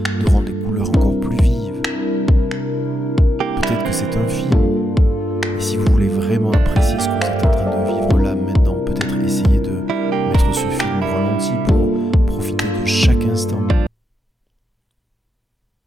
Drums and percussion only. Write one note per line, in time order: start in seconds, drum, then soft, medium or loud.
0.05 finger snap loud
0.27 kick medium
0.94 kick loud
1.39 kick medium
1.84 finger snap loud
2.28 kick medium
2.51 finger snap medium
3.18 kick medium
3.63 finger snap loud
4.52 kick loud
4.97 kick medium
5.43 finger snap loud
5.87 kick medium
6.54 kick medium
6.76 kick medium
7.22 finger snap loud
7.43 kick medium
8.11 kick loud
8.55 kick medium
9.01 finger snap loud
9.45 kick medium
10.35 kick medium
10.80 finger snap loud
11.69 kick medium
12.13 kick medium
12.59 finger snap loud
13.03 kick medium
13.70 kick medium